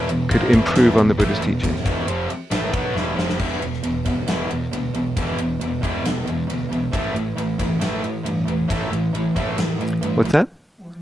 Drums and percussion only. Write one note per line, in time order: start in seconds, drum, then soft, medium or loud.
0.09 ride medium
0.31 kick loud
0.31 ride medium
0.53 kick loud
0.53 ride medium
0.75 snare loud
0.75 ride loud
0.98 ride medium
1.20 kick loud
1.20 ride loud
1.42 ride medium
1.63 kick medium
1.63 ride medium
1.76 snare soft
1.86 kick loud
1.86 ride medium
2.08 ride medium
2.30 ride medium
2.51 snare loud
2.51 ride medium
2.73 kick loud
2.73 ride medium
2.96 snare medium
3.19 snare medium
3.29 snare medium
3.39 kick loud
3.39 crash medium
3.62 ride medium
3.73 snare soft
3.83 ride medium
4.05 kick medium
4.05 ride medium
4.28 snare loud
4.28 ride medium
4.51 ride medium
4.73 ride medium
4.94 ride medium
5.17 kick loud
5.17 ride medium
5.38 ride medium
5.61 ride medium
5.83 kick medium
5.83 ride medium
6.05 snare loud
6.05 ride medium
6.27 ride medium
6.50 ride medium
6.73 ride medium
6.93 kick loud
6.93 ride medium
7.16 ride medium
7.38 ride medium
7.59 kick medium
7.59 ride medium
7.81 snare loud
7.81 ride medium
8.04 ride medium
8.26 ride medium
8.48 ride medium
8.70 kick loud
8.70 ride medium
8.93 ride medium
9.15 ride medium
9.36 kick medium
9.36 ride medium
9.58 snare loud
9.58 ride medium
9.81 ride medium
10.03 ride medium
10.25 ride medium